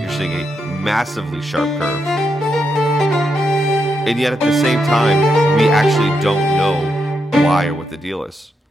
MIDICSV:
0, 0, Header, 1, 5, 480
1, 0, Start_track
1, 0, Tempo, 493827
1, 77, Time_signature, 3, 2, 24, 8
1, 1995, Tempo, 472441
1, 5835, Tempo, 502092
1, 8091, End_track
2, 0, Start_track
2, 0, Title_t, "Violin"
2, 0, Program_c, 0, 40
2, 80, Note_on_c, 0, 88, 93
2, 569, Note_on_c, 0, 86, 71
2, 584, Note_off_c, 0, 88, 0
2, 1049, Note_off_c, 0, 86, 0
2, 1522, Note_on_c, 0, 74, 101
2, 1600, Note_off_c, 0, 74, 0
2, 1758, Note_on_c, 0, 76, 113
2, 1983, Note_off_c, 0, 76, 0
2, 1989, Note_on_c, 0, 77, 101
2, 2110, Note_off_c, 0, 77, 0
2, 2118, Note_on_c, 0, 79, 104
2, 2199, Note_off_c, 0, 79, 0
2, 2359, Note_on_c, 0, 81, 112
2, 2472, Note_on_c, 0, 82, 101
2, 2487, Note_off_c, 0, 81, 0
2, 2710, Note_on_c, 0, 81, 113
2, 2725, Note_off_c, 0, 82, 0
2, 2952, Note_off_c, 0, 81, 0
2, 2960, Note_on_c, 0, 79, 115
2, 3006, Note_off_c, 0, 79, 0
2, 3079, Note_on_c, 0, 77, 107
2, 3160, Note_off_c, 0, 77, 0
2, 3306, Note_on_c, 0, 79, 126
2, 4128, Note_off_c, 0, 79, 0
2, 4386, Note_on_c, 0, 74, 127
2, 4468, Note_off_c, 0, 74, 0
2, 4623, Note_on_c, 0, 76, 126
2, 4704, Note_off_c, 0, 76, 0
2, 4858, Note_on_c, 0, 77, 127
2, 4979, Note_off_c, 0, 77, 0
2, 4990, Note_on_c, 0, 79, 127
2, 5221, Note_on_c, 0, 81, 127
2, 5236, Note_off_c, 0, 79, 0
2, 5338, Note_on_c, 0, 82, 118
2, 5353, Note_off_c, 0, 81, 0
2, 5573, Note_off_c, 0, 82, 0
2, 5579, Note_on_c, 0, 81, 122
2, 5820, Note_on_c, 0, 79, 113
2, 5835, Note_off_c, 0, 81, 0
2, 5943, Note_off_c, 0, 79, 0
2, 5952, Note_on_c, 0, 77, 105
2, 6172, Note_on_c, 0, 79, 121
2, 6186, Note_off_c, 0, 77, 0
2, 7020, Note_off_c, 0, 79, 0
2, 7263, Note_on_c, 0, 74, 102
2, 7535, Note_off_c, 0, 74, 0
2, 8091, End_track
3, 0, Start_track
3, 0, Title_t, "Violin"
3, 0, Program_c, 1, 40
3, 83, Note_on_c, 1, 74, 76
3, 1266, Note_off_c, 1, 74, 0
3, 1525, Note_on_c, 1, 62, 101
3, 1744, Note_off_c, 1, 62, 0
3, 1764, Note_on_c, 1, 64, 87
3, 1842, Note_off_c, 1, 64, 0
3, 2002, Note_on_c, 1, 65, 116
3, 2120, Note_on_c, 1, 67, 101
3, 2135, Note_off_c, 1, 65, 0
3, 2350, Note_off_c, 1, 67, 0
3, 2356, Note_on_c, 1, 69, 87
3, 2464, Note_off_c, 1, 69, 0
3, 2470, Note_on_c, 1, 70, 109
3, 2552, Note_off_c, 1, 70, 0
3, 2707, Note_on_c, 1, 69, 102
3, 2788, Note_off_c, 1, 69, 0
3, 2955, Note_on_c, 1, 67, 114
3, 3003, Note_off_c, 1, 67, 0
3, 3072, Note_on_c, 1, 65, 99
3, 3302, Note_off_c, 1, 65, 0
3, 3308, Note_on_c, 1, 67, 103
3, 4128, Note_off_c, 1, 67, 0
3, 4391, Note_on_c, 1, 62, 110
3, 4473, Note_off_c, 1, 62, 0
3, 4630, Note_on_c, 1, 64, 103
3, 4860, Note_on_c, 1, 65, 113
3, 4876, Note_off_c, 1, 64, 0
3, 4983, Note_on_c, 1, 67, 113
3, 4999, Note_off_c, 1, 65, 0
3, 5212, Note_off_c, 1, 67, 0
3, 5218, Note_on_c, 1, 69, 102
3, 5268, Note_off_c, 1, 69, 0
3, 5342, Note_on_c, 1, 70, 126
3, 5423, Note_off_c, 1, 70, 0
3, 5587, Note_on_c, 1, 69, 120
3, 5668, Note_off_c, 1, 69, 0
3, 5825, Note_on_c, 1, 67, 99
3, 5934, Note_off_c, 1, 67, 0
3, 5940, Note_on_c, 1, 65, 90
3, 6016, Note_off_c, 1, 65, 0
3, 6178, Note_on_c, 1, 67, 99
3, 7007, Note_off_c, 1, 67, 0
3, 7262, Note_on_c, 1, 62, 102
3, 7535, Note_off_c, 1, 62, 0
3, 8091, End_track
4, 0, Start_track
4, 0, Title_t, "Viola"
4, 0, Program_c, 2, 41
4, 71, Note_on_c, 2, 65, 73
4, 149, Note_off_c, 2, 65, 0
4, 319, Note_on_c, 2, 65, 59
4, 397, Note_off_c, 2, 65, 0
4, 566, Note_on_c, 2, 65, 61
4, 643, Note_off_c, 2, 65, 0
4, 805, Note_on_c, 2, 65, 60
4, 883, Note_off_c, 2, 65, 0
4, 1043, Note_on_c, 2, 65, 56
4, 1121, Note_off_c, 2, 65, 0
4, 1282, Note_on_c, 2, 65, 55
4, 1360, Note_off_c, 2, 65, 0
4, 1522, Note_on_c, 2, 62, 97
4, 1600, Note_off_c, 2, 62, 0
4, 1761, Note_on_c, 2, 64, 88
4, 1990, Note_off_c, 2, 64, 0
4, 1995, Note_on_c, 2, 65, 91
4, 2044, Note_off_c, 2, 65, 0
4, 2113, Note_on_c, 2, 67, 88
4, 2195, Note_off_c, 2, 67, 0
4, 2355, Note_on_c, 2, 69, 82
4, 2403, Note_off_c, 2, 69, 0
4, 2475, Note_on_c, 2, 70, 97
4, 2556, Note_off_c, 2, 70, 0
4, 2715, Note_on_c, 2, 69, 96
4, 2955, Note_on_c, 2, 67, 108
4, 2970, Note_off_c, 2, 69, 0
4, 3079, Note_on_c, 2, 65, 91
4, 3095, Note_off_c, 2, 67, 0
4, 3317, Note_on_c, 2, 67, 99
4, 3332, Note_off_c, 2, 65, 0
4, 4150, Note_off_c, 2, 67, 0
4, 4388, Note_on_c, 2, 62, 118
4, 4620, Note_on_c, 2, 64, 110
4, 4635, Note_off_c, 2, 62, 0
4, 4855, Note_off_c, 2, 64, 0
4, 4861, Note_on_c, 2, 65, 109
4, 4910, Note_off_c, 2, 65, 0
4, 4975, Note_on_c, 2, 67, 101
4, 5215, Note_on_c, 2, 69, 101
4, 5231, Note_off_c, 2, 67, 0
4, 5341, Note_on_c, 2, 70, 110
4, 5356, Note_off_c, 2, 69, 0
4, 5580, Note_off_c, 2, 70, 0
4, 5586, Note_on_c, 2, 69, 103
4, 5667, Note_off_c, 2, 69, 0
4, 5830, Note_on_c, 2, 67, 122
4, 5878, Note_off_c, 2, 67, 0
4, 5948, Note_on_c, 2, 65, 92
4, 6176, Note_off_c, 2, 65, 0
4, 6182, Note_on_c, 2, 67, 94
4, 7009, Note_off_c, 2, 67, 0
4, 7265, Note_on_c, 2, 62, 90
4, 7536, Note_off_c, 2, 62, 0
4, 8091, End_track
5, 0, Start_track
5, 0, Title_t, "Cello"
5, 0, Program_c, 3, 42
5, 68, Note_on_c, 3, 50, 80
5, 504, Note_off_c, 3, 50, 0
5, 563, Note_on_c, 3, 50, 72
5, 989, Note_off_c, 3, 50, 0
5, 1041, Note_on_c, 3, 50, 73
5, 1466, Note_off_c, 3, 50, 0
5, 1522, Note_on_c, 3, 50, 94
5, 4344, Note_off_c, 3, 50, 0
5, 4381, Note_on_c, 3, 50, 115
5, 7024, Note_off_c, 3, 50, 0
5, 7270, Note_on_c, 3, 50, 103
5, 7539, Note_off_c, 3, 50, 0
5, 8091, End_track
0, 0, End_of_file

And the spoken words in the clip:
You're seeing a massively sharp curve. And yet, at the same time, we actually don't know why or what the deal is.